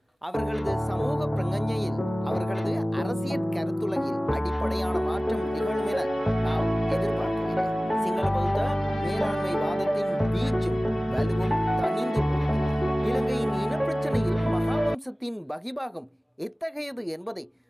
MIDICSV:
0, 0, Header, 1, 4, 480
1, 0, Start_track
1, 0, Key_signature, 2, "major"
1, 0, Tempo, 656455
1, 251, Time_signature, 6, 3, 24, 8
1, 10931, End_track
2, 0, Start_track
2, 0, Title_t, "Grand piano"
2, 0, Program_c, 0, 0
2, 248, Note_on_c, 0, 38, 43
2, 372, Control_c, 0, 64, 127
2, 490, Note_on_c, 0, 45, 36
2, 728, Note_on_c, 0, 50, 38
2, 959, Note_off_c, 0, 45, 0
2, 970, Note_on_c, 0, 45, 37
2, 1452, Note_on_c, 0, 54, 38
2, 1663, Note_off_c, 0, 38, 0
2, 1663, Note_off_c, 0, 50, 0
2, 1671, Note_off_c, 0, 45, 0
2, 1686, Note_off_c, 0, 54, 0
2, 1692, Note_on_c, 0, 45, 45
2, 1705, Control_c, 0, 64, 0
2, 1846, Control_c, 0, 64, 127
2, 1933, Note_on_c, 0, 52, 35
2, 2175, Note_on_c, 0, 54, 40
2, 2404, Note_off_c, 0, 52, 0
2, 2415, Note_on_c, 0, 52, 41
2, 2895, Note_on_c, 0, 61, 41
2, 3106, Note_off_c, 0, 45, 0
2, 3108, Note_off_c, 0, 54, 0
2, 3114, Note_off_c, 0, 52, 0
2, 3129, Note_off_c, 0, 61, 0
2, 3132, Note_on_c, 0, 50, 51
2, 3145, Control_c, 0, 64, 0
2, 3272, Control_c, 0, 64, 127
2, 3372, Note_on_c, 0, 57, 40
2, 3613, Note_on_c, 0, 66, 42
2, 3845, Note_off_c, 0, 57, 0
2, 3856, Note_on_c, 0, 57, 47
2, 4098, Note_on_c, 0, 69, 39
2, 4337, Note_on_c, 0, 73, 44
2, 4546, Note_off_c, 0, 50, 0
2, 4547, Note_off_c, 0, 66, 0
2, 4555, Note_off_c, 0, 57, 0
2, 4563, Note_off_c, 0, 69, 0
2, 4570, Note_off_c, 0, 73, 0
2, 4577, Note_on_c, 0, 57, 52
2, 4585, Control_c, 0, 64, 0
2, 4706, Control_c, 0, 64, 127
2, 4815, Note_on_c, 0, 64, 41
2, 5055, Note_on_c, 0, 73, 43
2, 5281, Note_off_c, 0, 64, 0
2, 5292, Note_on_c, 0, 64, 45
2, 5522, Note_off_c, 0, 73, 0
2, 5533, Note_on_c, 0, 73, 44
2, 5533, Note_on_c, 0, 78, 50
2, 5758, Note_off_c, 0, 78, 0
2, 5767, Note_off_c, 0, 57, 0
2, 5778, Note_on_c, 0, 57, 47
2, 5778, Note_on_c, 0, 81, 50
2, 5993, Note_off_c, 0, 64, 0
2, 6001, Note_off_c, 0, 73, 0
2, 6001, Note_off_c, 0, 81, 0
2, 6010, Note_off_c, 0, 57, 0
2, 6015, Note_on_c, 0, 55, 56
2, 6027, Control_c, 0, 64, 0
2, 6163, Control_c, 0, 64, 127
2, 6250, Note_on_c, 0, 62, 45
2, 6493, Note_on_c, 0, 67, 43
2, 6725, Note_off_c, 0, 62, 0
2, 6736, Note_on_c, 0, 62, 48
2, 6977, Note_on_c, 0, 69, 41
2, 7214, Note_on_c, 0, 74, 44
2, 7426, Note_off_c, 0, 55, 0
2, 7426, Note_off_c, 0, 67, 0
2, 7435, Note_off_c, 0, 62, 0
2, 7442, Note_off_c, 0, 69, 0
2, 7448, Note_off_c, 0, 74, 0
2, 7459, Note_on_c, 0, 57, 52
2, 7468, Control_c, 0, 64, 0
2, 7610, Control_c, 0, 64, 127
2, 7702, Note_on_c, 0, 66, 43
2, 7921, Note_off_c, 0, 57, 0
2, 7932, Note_on_c, 0, 57, 43
2, 8163, Note_off_c, 0, 57, 0
2, 8165, Note_off_c, 0, 66, 0
2, 8174, Note_on_c, 0, 57, 54
2, 8184, Control_c, 0, 64, 0
2, 8326, Control_c, 0, 64, 127
2, 8415, Note_on_c, 0, 81, 53
2, 8417, Note_on_c, 0, 64, 39
2, 8527, Note_off_c, 0, 81, 0
2, 8532, Note_on_c, 0, 78, 51
2, 8646, Note_off_c, 0, 78, 0
2, 8654, Note_on_c, 0, 76, 52
2, 8656, Note_on_c, 0, 66, 42
2, 8873, Note_off_c, 0, 57, 0
2, 8878, Note_off_c, 0, 76, 0
2, 8882, Note_off_c, 0, 64, 0
2, 8889, Note_off_c, 0, 66, 0
2, 8890, Note_on_c, 0, 50, 51
2, 8904, Control_c, 0, 64, 0
2, 9049, Control_c, 0, 64, 127
2, 9132, Note_on_c, 0, 57, 42
2, 9370, Note_on_c, 0, 66, 44
2, 9598, Note_off_c, 0, 57, 0
2, 9609, Note_on_c, 0, 57, 44
2, 9851, Note_on_c, 0, 69, 42
2, 10090, Note_on_c, 0, 73, 48
2, 10302, Note_off_c, 0, 50, 0
2, 10303, Note_off_c, 0, 66, 0
2, 10310, Note_off_c, 0, 57, 0
2, 10318, Note_off_c, 0, 69, 0
2, 10325, Note_off_c, 0, 73, 0
2, 10328, Note_on_c, 0, 57, 51
2, 10345, Control_c, 0, 64, 0
2, 10484, Control_c, 0, 64, 127
2, 10572, Note_on_c, 0, 64, 46
2, 10810, Note_on_c, 0, 74, 43
2, 10931, Note_off_c, 0, 57, 0
2, 10931, Note_off_c, 0, 64, 0
2, 10931, Note_off_c, 0, 74, 0
2, 10931, End_track
3, 0, Start_track
3, 0, Title_t, "String section"
3, 0, Program_c, 1, 48
3, 3136, Note_on_c, 1, 50, 58
3, 3138, Note_on_c, 1, 66, 70
3, 3139, Note_on_c, 1, 57, 53
3, 3139, Note_on_c, 1, 61, 53
3, 4563, Note_off_c, 1, 50, 0
3, 4579, Note_on_c, 1, 52, 62
3, 5990, Note_off_c, 1, 61, 0
3, 5990, Note_off_c, 1, 66, 0
3, 6004, Note_off_c, 1, 52, 0
3, 6021, Note_on_c, 1, 50, 63
3, 6021, Note_on_c, 1, 55, 59
3, 6021, Note_on_c, 1, 67, 68
3, 7444, Note_off_c, 1, 55, 0
3, 7444, Note_off_c, 1, 67, 0
3, 7463, Note_on_c, 1, 54, 51
3, 7465, Note_on_c, 1, 66, 69
3, 8157, Note_off_c, 1, 50, 0
3, 8172, Note_off_c, 1, 54, 0
3, 8181, Note_on_c, 1, 52, 63
3, 8181, Note_on_c, 1, 61, 56
3, 8868, Note_off_c, 1, 57, 0
3, 8891, Note_off_c, 1, 52, 0
3, 8893, Note_on_c, 1, 57, 57
3, 8894, Note_on_c, 1, 50, 60
3, 10310, Note_off_c, 1, 66, 0
3, 10315, Note_off_c, 1, 61, 0
3, 10329, Note_on_c, 1, 52, 59
3, 10331, Note_on_c, 1, 64, 73
3, 10931, Note_off_c, 1, 50, 0
3, 10931, Note_off_c, 1, 52, 0
3, 10931, Note_off_c, 1, 57, 0
3, 10931, Note_off_c, 1, 64, 0
3, 10931, End_track
4, 0, Start_track
4, 0, Title_t, "Fingered electric bass"
4, 0, Program_c, 2, 33
4, 3134, Note_on_c, 2, 38, 74
4, 4547, Note_off_c, 2, 38, 0
4, 4579, Note_on_c, 2, 33, 78
4, 5989, Note_off_c, 2, 33, 0
4, 6019, Note_on_c, 2, 31, 78
4, 7428, Note_off_c, 2, 31, 0
4, 7460, Note_on_c, 2, 33, 74
4, 8149, Note_off_c, 2, 33, 0
4, 8174, Note_on_c, 2, 33, 68
4, 8626, Note_off_c, 2, 33, 0
4, 8895, Note_on_c, 2, 38, 77
4, 10305, Note_off_c, 2, 38, 0
4, 10335, Note_on_c, 2, 33, 78
4, 10931, Note_off_c, 2, 33, 0
4, 10931, End_track
0, 0, End_of_file